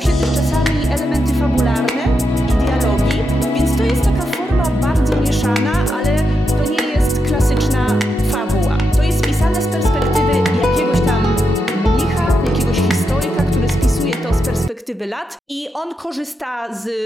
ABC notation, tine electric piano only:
X:1
M:4/4
L:1/16
Q:"Swing 16ths" 1/4=98
K:C#m
V:1 name="Tine electric piano"
[C,B,Ed]3 [C,B,Ed]3 [C,B,Ee]4 [C,B,Ed]2 z [C,B,Ed]3 | [C,B,Ed]3 [C,B,Ed]3 [C,B,Ee]4 [C,B,Ed]2 z [C,B,Ed]3 | [G,DFB]3 [G,DFB]3 [G,DFc]4 [G,DFB]2 z [G,DFB]3 | [G,DFB]3 [G,DFB]3 [G,DFc]4 [G,DFB]2 z [G,DFB]3 |
[F,EAg]3 [F,EAg]3 [F,EGA]4 [F,EGA]2 z [F,EGA]3 | [F,A,EG]3 [F,EGA]3 [F,EGA]4 [F,EGA]2 z [F,EGA]3 |]